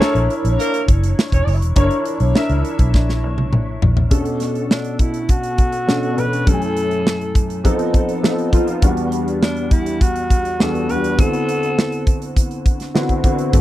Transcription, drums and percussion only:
0.02 snare
0.15 closed hi-hat
0.30 closed hi-hat
0.45 closed hi-hat
0.60 closed hi-hat
0.74 closed hi-hat
0.88 kick, closed hi-hat
1.03 closed hi-hat
1.19 snare
1.32 kick, closed hi-hat
1.48 open hi-hat
1.62 closed hi-hat
1.76 kick, closed hi-hat
1.91 closed hi-hat
2.05 closed hi-hat
2.20 closed hi-hat
2.35 snare
2.49 closed hi-hat
2.65 closed hi-hat
2.79 kick, closed hi-hat
2.94 kick, snare
3.09 snare
3.38 high tom
3.53 mid tom
3.82 floor tom
3.97 floor tom
4.11 kick, closed hi-hat
4.25 closed hi-hat
4.40 snare, closed hi-hat
4.55 closed hi-hat
4.71 snare
4.84 closed hi-hat
4.99 kick, closed hi-hat
5.14 closed hi-hat
5.29 kick, closed hi-hat
5.43 closed hi-hat
5.58 kick, closed hi-hat
5.72 closed hi-hat
5.89 snare
6.03 closed hi-hat
6.18 closed hi-hat
6.33 closed hi-hat
6.47 kick, closed hi-hat
6.62 closed hi-hat
6.76 closed hi-hat
6.91 closed hi-hat
7.07 snare
7.21 closed hi-hat
7.35 kick, closed hi-hat
7.50 closed hi-hat
7.65 kick, closed hi-hat
7.79 closed hi-hat
7.94 kick, closed hi-hat
8.09 closed hi-hat
8.24 snare
8.38 closed hi-hat
8.53 kick, closed hi-hat
8.68 closed hi-hat
8.82 kick, closed hi-hat
8.97 closed hi-hat
9.12 closed hi-hat
9.28 closed hi-hat
9.43 snare
9.57 closed hi-hat
9.71 kick, closed hi-hat
9.86 closed hi-hat
10.01 kick, closed hi-hat
10.16 closed hi-hat
10.30 kick, closed hi-hat
10.45 closed hi-hat
10.60 snare
10.75 closed hi-hat
10.89 closed hi-hat
11.04 closed hi-hat
11.19 kick, closed hi-hat
11.33 closed hi-hat
11.49 closed hi-hat
11.63 closed hi-hat
11.79 snare
11.92 closed hi-hat
12.07 kick, closed hi-hat
12.22 closed hi-hat
12.37 kick, closed hi-hat
12.51 closed hi-hat
12.66 kick, closed hi-hat
12.80 snare, closed hi-hat
12.96 snare
13.09 kick, closed hi-hat
13.24 kick, closed hi-hat
13.38 closed hi-hat
13.53 kick, closed hi-hat

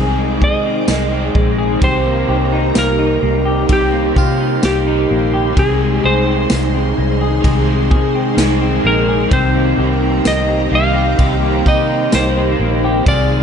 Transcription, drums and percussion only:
0.42 kick
0.88 snare, ride, tambourine
1.35 kick
1.82 kick, ride
2.75 snare, ride, tambourine
3.69 kick, ride
4.16 kick
4.63 snare, ride, tambourine
5.57 kick, ride
6.50 snare, ride, tambourine
7.44 kick, ride
7.91 kick
8.38 snare, ride, tambourine
9.31 kick, ride
10.25 snare, ride, tambourine
11.19 kick, ride
11.66 kick
12.12 snare, ride, tambourine
13.06 kick, ride

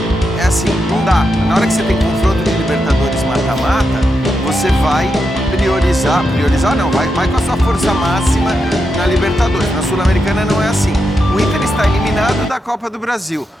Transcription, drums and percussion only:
0.10 kick
0.22 kick, ride
0.44 kick, ride
0.66 snare, ride
0.89 ride
1.11 kick, ride
1.33 ride
1.56 snare, ride
1.78 ride
1.90 kick
2.01 kick, ride
2.23 kick, ride
2.46 snare, ride
2.68 ride
2.90 kick, ride
3.12 ride
3.35 snare, ride
3.58 ride
3.69 kick
3.80 kick, ride
4.02 kick, ride
4.25 snare, ride
4.47 ride
4.69 kick, ride
4.91 ride
5.14 snare, ride
5.36 ride
5.47 kick
5.59 kick, ride
5.81 kick, ride
6.05 snare
6.15 high tom
6.26 mid tom
6.37 floor tom
6.48 kick, ride
6.71 ride
6.92 snare, ride
7.15 ride
7.26 kick
7.37 kick, ride
7.60 kick, ride
7.83 snare, ride
8.05 ride
8.27 kick, ride
8.49 ride
8.71 snare, ride
8.94 ride
9.05 kick
9.16 kick, ride
9.38 kick, ride
9.60 snare, ride
9.83 ride
10.05 kick, ride
10.27 ride
10.50 snare, ride
10.73 ride
10.84 kick
10.95 kick, ride
11.17 kick, ride
11.39 snare, ride
11.62 ride
11.84 kick, ride
12.07 ride
12.28 snare, ride

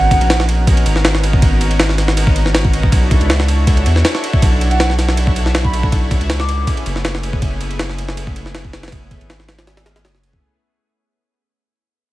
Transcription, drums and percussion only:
0.11 kick, ride
0.21 ride
0.30 snare, ride
0.40 snare
0.49 ride
0.67 kick, ride
0.77 ride
0.86 ride
0.96 snare
1.05 snare, ride
1.15 snare
1.23 ride
1.33 kick
1.42 kick, ride
1.61 ride
1.71 ride
1.80 snare, ride
1.89 snare
1.98 snare, ride
2.08 snare
2.17 ride
2.27 kick
2.36 ride
2.46 snare
2.55 snare, ride
2.65 kick
2.73 ride
2.83 kick
2.92 kick, ride
3.11 kick, ride
3.21 ride
3.30 snare, ride
3.40 snare
3.48 ride
3.67 kick, ride
3.77 ride
3.86 ride
3.96 snare
4.05 snare, ride
4.15 snare
4.24 ride
4.33 kick
4.42 kick, ride
4.61 ride
4.71 ride
4.80 snare, ride
4.90 snare
4.99 snare, ride
5.09 snare
5.17 ride
5.27 kick
5.36 ride
5.46 snare
5.55 snare, ride
5.65 kick
5.74 ride
5.83 kick
5.92 kick, ride
6.11 kick, ride
6.21 ride
6.30 snare, ride
6.40 snare
6.49 ride
6.67 kick, ride
6.77 ride
6.86 ride
6.96 snare
7.05 snare, ride
7.15 snare
7.23 ride
7.33 kick
7.42 kick, ride
7.61 ride
7.71 ride
7.79 snare, ride
7.89 snare
7.98 ride
8.08 snare
8.17 ride
8.27 kick
8.36 ride
8.46 snare
8.55 snare, ride
8.65 kick
8.73 snare, ride
8.83 snare, ride
8.88 snare, ride
8.92 kick, ride
9.11 kick, ride
9.21 ride
9.30 snare, ride
9.40 snare
9.49 snare, ride
9.59 snare, ride
9.67 snare, ride
9.77 snare, ride
9.86 snare, ride
9.96 snare, ride
10.05 snare, ride
10.15 snare
10.23 ride
10.33 kick

